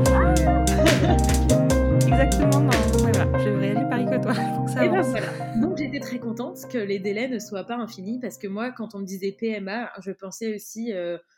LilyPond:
<<
  \new Staff \with { instrumentName = "Grand piano" } { \time 4/4 \key c \minor \tempo 4 = 146 c''4 f''8. ees''8. g''4 ees''8 | c''4 f''8. ees''8. c''8 bes'8 c''8 | c''4 f''8. ees''8. g''4 ees''8 | c''4 f''8. ees''8. c''8 bes'8 c''8 |
c''4 f''8. ees''8. g''4 ees''8 | c''4 f''8. ees''8. c''8 bes'8 c''8 | }
  \new Staff \with { instrumentName = "Ambient pad" } { \time 4/4 \key c \minor <c c' ees' bes'>1~ | <c c' ees' bes'>1~ | <c c' ees' bes'>1~ | <c c' ees' bes'>1 |
<c c' ees' bes'>1~ | <c c' ees' bes'>1 | }
  \new Staff \with { instrumentName = "Synth keys" } { \clef bass \time 4/4 \key c \minor c8 ees8 c8 g8 c8 bes8 c8 c'8 | c8 ees8 c8 g8 c8 bes8 c8 c'8 | c8 ees8 c8 g8 c8 bes8 c8 c'8 | c8 ees8 c8 g8 c8 bes8 c8 c'8 |
c8 ees8 c8 g8 c8 bes8 c8 c'8 | c8 ees8 c8 g8 c8 bes8 c8 c'8 | }
  \new Staff \with { instrumentName = "808-style bass" } { \clef bass \time 4/4 \key c \minor c,2 c16 c,16 c,8 c,8 ees8 | c,8 c8 bes,,8. c8. c,16 c,8 g,8 ees,16 | r1 | r1 |
r1 | r1 | }
  \new DrumStaff \with { instrumentName = "Drums" } \drummode { \time 4/4 hh8. hh16 r8 hh8 <hc hh sn>8. hh32 hh32 hh32 hh16. hh8 | hh8. hh16 r8 hh8 hh8 <hc sn>16 hh32 hh32 hh32 hh16. hh8 | r4 r4 r4 r4 | r4 r4 r4 r4 |
r4 r4 r4 r4 | r4 r4 r4 r4 | }
>>